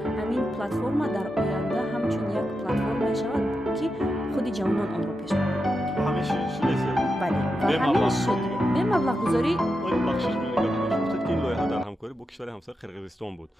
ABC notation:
X:1
M:2/4
L:1/16
Q:"Swing 16ths" 1/4=91
K:G
V:1 name="Honky-tonk piano"
A2 c4 d2 | e2 d4 c2 | B2 A4 A2 | F4 z4 |
d2 f4 g2 | a2 g4 f2 | g2 b4 c'2 | d'2 c'2 B c B2 |
^c2 e4 f2 |]
V:2 name="Honky-tonk piano" clef=bass
[D,,D,]2 [A,DF]2 [A,,,A,,]2 [A,DF]2 | [D,,D,]2 [A,DF]2 [A,,,A,,]2 [A,DF]2 | [^C,,^C,]2 [A,E]2 [C,,C,]2 [A,E]2 | [D,,D,]2 [A,D]2 [A,,,A,,]2 [A,D]2 |
[G,,,G,,]2 [G,B,D]2 [D,,D,]2 [G,B,D]2 | [C,,C,]2 [G,CE]2 [G,,,G,,]2 [G,CE]2 | [B,,,B,,]2 [G,DG]2 [B,,,B,,]2 [G,DG]2 | [E,,E,]2 [^G,B,E]2 [B,,,B,,]2 [G,B,E]2 |
[A,,,A,,]2 [G,A,^C]2 [E,,,E,,]2 [G,A,C]2 |]